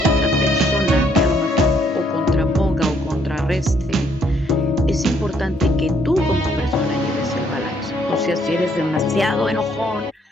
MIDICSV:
0, 0, Header, 1, 7, 480
1, 0, Start_track
1, 0, Key_signature, 4, "minor"
1, 0, Tempo, 556586
1, 43, Time_signature, 4, 2, 24, 8
1, 8725, End_track
2, 0, Start_track
2, 0, Title_t, "Steel-string acoustic guitar"
2, 0, Program_c, 0, 25
2, 44, Note_on_c, 0, 64, 109
2, 157, Note_off_c, 0, 64, 0
2, 401, Note_on_c, 0, 63, 79
2, 630, Note_off_c, 0, 63, 0
2, 762, Note_on_c, 0, 59, 81
2, 876, Note_off_c, 0, 59, 0
2, 8725, End_track
3, 0, Start_track
3, 0, Title_t, "Upright piano"
3, 0, Program_c, 1, 0
3, 0, Control_c, 1, 64, 127
3, 0, Note_on_c, 1, 61, 69
3, 0, Note_on_c, 1, 64, 59
3, 0, Note_on_c, 1, 75, 74
3, 43, Note_off_c, 1, 64, 0
3, 43, Note_on_c, 1, 64, 74
3, 44, Note_off_c, 1, 61, 0
3, 44, Note_on_c, 1, 44, 70
3, 44, Note_on_c, 1, 61, 74
3, 45, Note_off_c, 1, 75, 0
3, 45, Note_on_c, 1, 75, 96
3, 232, Note_off_c, 1, 64, 0
3, 233, Note_off_c, 1, 61, 0
3, 234, Note_off_c, 1, 75, 0
3, 281, Note_on_c, 1, 75, 76
3, 283, Note_on_c, 1, 61, 75
3, 284, Note_on_c, 1, 64, 57
3, 728, Note_off_c, 1, 44, 0
3, 985, Note_off_c, 1, 75, 0
3, 986, Note_off_c, 1, 61, 0
3, 987, Note_off_c, 1, 64, 0
3, 998, Note_on_c, 1, 75, 104
3, 999, Note_on_c, 1, 61, 95
3, 1000, Note_on_c, 1, 64, 105
3, 1163, Note_off_c, 1, 75, 0
3, 1164, Note_off_c, 1, 61, 0
3, 1164, Note_off_c, 1, 64, 0
3, 1359, Note_on_c, 1, 61, 98
3, 1360, Note_on_c, 1, 64, 94
3, 1360, Note_on_c, 1, 75, 109
3, 1523, Note_off_c, 1, 61, 0
3, 1524, Note_off_c, 1, 64, 0
3, 1524, Note_off_c, 1, 75, 0
3, 1956, Note_on_c, 1, 52, 51
3, 1960, Note_on_c, 1, 61, 49
3, 1965, Note_on_c, 1, 63, 59
3, 1971, Control_c, 1, 64, 0
3, 2103, Control_c, 1, 64, 127
3, 3844, Note_off_c, 1, 52, 0
3, 3847, Note_off_c, 1, 61, 0
3, 3849, Note_off_c, 1, 63, 0
3, 3874, Note_on_c, 1, 52, 55
3, 3878, Note_on_c, 1, 61, 47
3, 3884, Note_on_c, 1, 63, 54
3, 4827, Note_off_c, 1, 52, 0
3, 4833, Note_off_c, 1, 61, 0
3, 4837, Note_off_c, 1, 63, 0
3, 4840, Note_on_c, 1, 52, 44
3, 4846, Note_on_c, 1, 61, 40
3, 4850, Note_on_c, 1, 63, 49
3, 5057, Note_off_c, 1, 52, 0
3, 5060, Note_off_c, 1, 61, 0
3, 5063, Note_off_c, 1, 63, 0
3, 5803, Note_on_c, 1, 56, 50
3, 5804, Note_on_c, 1, 44, 48
3, 5804, Note_on_c, 1, 64, 53
3, 5805, Note_on_c, 1, 37, 47
3, 5806, Note_on_c, 1, 73, 59
3, 5813, Control_c, 1, 64, 0
3, 5970, Control_c, 1, 64, 127
3, 6562, Note_off_c, 1, 56, 0
3, 6563, Note_off_c, 1, 64, 0
3, 6564, Note_off_c, 1, 73, 0
3, 7007, Note_on_c, 1, 64, 50
3, 7007, Note_on_c, 1, 73, 59
3, 7009, Note_on_c, 1, 56, 51
3, 7575, Note_off_c, 1, 64, 0
3, 7575, Note_off_c, 1, 73, 0
3, 7576, Note_off_c, 1, 56, 0
3, 7691, Note_off_c, 1, 37, 0
3, 7691, Note_off_c, 1, 44, 0
3, 7729, Note_on_c, 1, 37, 51
3, 7730, Note_on_c, 1, 44, 49
3, 7730, Note_on_c, 1, 56, 51
3, 7730, Note_on_c, 1, 73, 63
3, 7732, Note_on_c, 1, 64, 50
3, 8486, Note_off_c, 1, 56, 0
3, 8487, Note_off_c, 1, 64, 0
3, 8487, Note_off_c, 1, 73, 0
3, 8725, Note_off_c, 1, 37, 0
3, 8725, Note_off_c, 1, 44, 0
3, 8725, End_track
4, 0, Start_track
4, 0, Title_t, "Violin section"
4, 0, Program_c, 2, 48
4, 48, Note_on_c, 2, 75, 127
4, 765, Note_off_c, 2, 75, 0
4, 773, Note_on_c, 2, 73, 105
4, 998, Note_off_c, 2, 73, 0
4, 1008, Note_on_c, 2, 73, 91
4, 1690, Note_off_c, 2, 73, 0
4, 5332, Note_on_c, 2, 63, 88
4, 5663, Note_off_c, 2, 63, 0
4, 5691, Note_on_c, 2, 59, 76
4, 5807, Note_off_c, 2, 59, 0
4, 5810, Note_on_c, 2, 61, 79
4, 6277, Note_off_c, 2, 61, 0
4, 6287, Note_on_c, 2, 61, 64
4, 6395, Note_off_c, 2, 61, 0
4, 6526, Note_on_c, 2, 59, 75
4, 6749, Note_off_c, 2, 59, 0
4, 6768, Note_on_c, 2, 61, 77
4, 7213, Note_off_c, 2, 61, 0
4, 7250, Note_on_c, 2, 64, 72
4, 7608, Note_off_c, 2, 64, 0
4, 7617, Note_on_c, 2, 59, 71
4, 7731, Note_off_c, 2, 59, 0
4, 7736, Note_on_c, 2, 61, 87
4, 8205, Note_off_c, 2, 61, 0
4, 8216, Note_on_c, 2, 61, 74
4, 8434, Note_off_c, 2, 61, 0
4, 8455, Note_on_c, 2, 59, 78
4, 8686, Note_on_c, 2, 61, 72
4, 8690, Note_off_c, 2, 59, 0
4, 8725, Note_off_c, 2, 61, 0
4, 8725, End_track
5, 0, Start_track
5, 0, Title_t, "Analog synth bass"
5, 0, Program_c, 3, 38
5, 42, Note_on_c, 3, 37, 113
5, 239, Note_off_c, 3, 37, 0
5, 278, Note_on_c, 3, 37, 101
5, 477, Note_off_c, 3, 37, 0
5, 516, Note_on_c, 3, 37, 106
5, 715, Note_off_c, 3, 37, 0
5, 758, Note_on_c, 3, 37, 93
5, 957, Note_off_c, 3, 37, 0
5, 1001, Note_on_c, 3, 37, 109
5, 1165, Note_off_c, 3, 37, 0
5, 1361, Note_on_c, 3, 37, 110
5, 1525, Note_off_c, 3, 37, 0
5, 1961, Note_on_c, 3, 37, 112
5, 2158, Note_off_c, 3, 37, 0
5, 2200, Note_on_c, 3, 37, 101
5, 2398, Note_off_c, 3, 37, 0
5, 2443, Note_on_c, 3, 37, 84
5, 2639, Note_off_c, 3, 37, 0
5, 2684, Note_on_c, 3, 37, 94
5, 2880, Note_off_c, 3, 37, 0
5, 2920, Note_on_c, 3, 37, 119
5, 3118, Note_off_c, 3, 37, 0
5, 3161, Note_on_c, 3, 35, 77
5, 3358, Note_off_c, 3, 35, 0
5, 3403, Note_on_c, 3, 37, 91
5, 3600, Note_off_c, 3, 37, 0
5, 3642, Note_on_c, 3, 37, 91
5, 3839, Note_off_c, 3, 37, 0
5, 3876, Note_on_c, 3, 37, 94
5, 4075, Note_off_c, 3, 37, 0
5, 4119, Note_on_c, 3, 37, 83
5, 4317, Note_off_c, 3, 37, 0
5, 4359, Note_on_c, 3, 37, 92
5, 4557, Note_off_c, 3, 37, 0
5, 4600, Note_on_c, 3, 37, 90
5, 4798, Note_off_c, 3, 37, 0
5, 4838, Note_on_c, 3, 37, 106
5, 5037, Note_off_c, 3, 37, 0
5, 5078, Note_on_c, 3, 35, 84
5, 5277, Note_off_c, 3, 35, 0
5, 5325, Note_on_c, 3, 37, 94
5, 5521, Note_off_c, 3, 37, 0
5, 5563, Note_on_c, 3, 37, 96
5, 5760, Note_off_c, 3, 37, 0
5, 8725, End_track
6, 0, Start_track
6, 0, Title_t, "Downlifter"
6, 0, Program_c, 4, 103
6, 5802, Note_on_c, 4, 60, 67
6, 8725, Note_off_c, 4, 60, 0
6, 8725, End_track
7, 0, Start_track
7, 0, Title_t, "Drums"
7, 42, Note_on_c, 9, 36, 105
7, 45, Note_on_c, 9, 42, 95
7, 128, Note_off_c, 9, 36, 0
7, 131, Note_off_c, 9, 42, 0
7, 283, Note_on_c, 9, 42, 66
7, 369, Note_off_c, 9, 42, 0
7, 523, Note_on_c, 9, 38, 109
7, 524, Note_on_c, 9, 42, 98
7, 609, Note_off_c, 9, 38, 0
7, 610, Note_off_c, 9, 42, 0
7, 759, Note_on_c, 9, 36, 83
7, 760, Note_on_c, 9, 42, 67
7, 845, Note_off_c, 9, 36, 0
7, 846, Note_off_c, 9, 42, 0
7, 1001, Note_on_c, 9, 36, 95
7, 1001, Note_on_c, 9, 38, 95
7, 1001, Note_on_c, 9, 49, 84
7, 1087, Note_off_c, 9, 36, 0
7, 1087, Note_off_c, 9, 38, 0
7, 1087, Note_off_c, 9, 49, 0
7, 1361, Note_on_c, 9, 36, 109
7, 1362, Note_on_c, 9, 38, 104
7, 1362, Note_on_c, 9, 49, 76
7, 1447, Note_off_c, 9, 36, 0
7, 1448, Note_off_c, 9, 38, 0
7, 1448, Note_off_c, 9, 49, 0
7, 1961, Note_on_c, 9, 36, 84
7, 1963, Note_on_c, 9, 42, 77
7, 2048, Note_off_c, 9, 36, 0
7, 2049, Note_off_c, 9, 42, 0
7, 2201, Note_on_c, 9, 36, 80
7, 2202, Note_on_c, 9, 42, 70
7, 2288, Note_off_c, 9, 36, 0
7, 2289, Note_off_c, 9, 42, 0
7, 2440, Note_on_c, 9, 38, 97
7, 2441, Note_on_c, 9, 42, 78
7, 2526, Note_off_c, 9, 38, 0
7, 2527, Note_off_c, 9, 42, 0
7, 2676, Note_on_c, 9, 42, 66
7, 2762, Note_off_c, 9, 42, 0
7, 2912, Note_on_c, 9, 42, 80
7, 2998, Note_off_c, 9, 42, 0
7, 3038, Note_on_c, 9, 38, 30
7, 3124, Note_off_c, 9, 38, 0
7, 3156, Note_on_c, 9, 42, 59
7, 3160, Note_on_c, 9, 36, 82
7, 3242, Note_off_c, 9, 42, 0
7, 3246, Note_off_c, 9, 36, 0
7, 3394, Note_on_c, 9, 42, 80
7, 3395, Note_on_c, 9, 38, 96
7, 3480, Note_off_c, 9, 42, 0
7, 3482, Note_off_c, 9, 38, 0
7, 3631, Note_on_c, 9, 42, 60
7, 3641, Note_on_c, 9, 36, 78
7, 3717, Note_off_c, 9, 42, 0
7, 3727, Note_off_c, 9, 36, 0
7, 3876, Note_on_c, 9, 42, 74
7, 3963, Note_off_c, 9, 42, 0
7, 4116, Note_on_c, 9, 42, 65
7, 4121, Note_on_c, 9, 36, 78
7, 4203, Note_off_c, 9, 42, 0
7, 4207, Note_off_c, 9, 36, 0
7, 4360, Note_on_c, 9, 38, 104
7, 4361, Note_on_c, 9, 42, 83
7, 4446, Note_off_c, 9, 38, 0
7, 4447, Note_off_c, 9, 42, 0
7, 4597, Note_on_c, 9, 42, 68
7, 4684, Note_off_c, 9, 42, 0
7, 4834, Note_on_c, 9, 42, 73
7, 4839, Note_on_c, 9, 38, 47
7, 4841, Note_on_c, 9, 36, 80
7, 4920, Note_off_c, 9, 42, 0
7, 4925, Note_off_c, 9, 38, 0
7, 4927, Note_off_c, 9, 36, 0
7, 5077, Note_on_c, 9, 42, 50
7, 5080, Note_on_c, 9, 48, 59
7, 5163, Note_off_c, 9, 42, 0
7, 5166, Note_off_c, 9, 48, 0
7, 5315, Note_on_c, 9, 42, 65
7, 5317, Note_on_c, 9, 47, 72
7, 5401, Note_off_c, 9, 42, 0
7, 5404, Note_off_c, 9, 47, 0
7, 5440, Note_on_c, 9, 45, 66
7, 5526, Note_off_c, 9, 45, 0
7, 5557, Note_on_c, 9, 42, 63
7, 5562, Note_on_c, 9, 43, 72
7, 5643, Note_off_c, 9, 42, 0
7, 5648, Note_off_c, 9, 43, 0
7, 5684, Note_on_c, 9, 43, 75
7, 5770, Note_off_c, 9, 43, 0
7, 8725, End_track
0, 0, End_of_file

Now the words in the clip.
otra persona que a lo mejor o contraponga o contrarreste, es importante que tú como persona lleves el balance. O sea, si eres demasiado enojón,